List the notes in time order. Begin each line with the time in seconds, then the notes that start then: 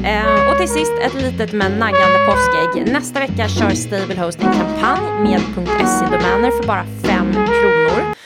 Already playing: B1
0.25 C#5
0.36 C#2, kick, hi-hat pedal, ride
0.69 A#4
0.78 D#2, kick, ride
1.06 snare
1.19 F2, kick, hi-hat pedal, ride
1.46 muted upright bass stroke, ride
1.60 F#2 C#4 F4 F#4 G#4, kick, ride
1.92 C#5
2.02 G#2, kick, hi-hat pedal, ride
2.31 B4, kick, ride
2.44 C#3
2.73 B3 D#4 E4 G#4
2.86 B2, kick, hi-hat pedal, ride
3.15 ride
3.28 F#2, kick
3.43 snare
3.56 A#3 D#4 E4 G#4, snare
3.69 A#2, kick, hi-hat pedal, ride
3.98 snare, ride
4.11 D#2, kick, ride
4.39 G#3 B3 C#4 D#4 F#4, snare
4.43 F#4
4.52 C#2, kick, snare, hi-hat pedal, ride
4.56 D#4
4.67 snare
4.81 F#4, snare
4.95 G#1 G#4, kick, ride
5.23 G#3 B3 C#4 D#4 G#4, kick
5.37 B1, snare, hi-hat pedal, ride
5.66 G#4, snare, ride
5.78 D#2 F#3 A#3 C#4 D#4 F4 F#4, kick, ride
5.92 C#2
6.05 A#1, ride
6.09 G#4
6.20 C#2 A#4, kick, snare, hi-hat pedal, ride
6.62 G#1, kick, ride
7.03 C2 F#3 A#3 C4 D#4 F4, kick, snare, hi-hat pedal, ride
7.33 G#4, ride
7.46 C#2 A#4, kick, ride
7.74 muted upright bass stroke
7.88 D#2 G#4, kick, snare, hi-hat pedal, ride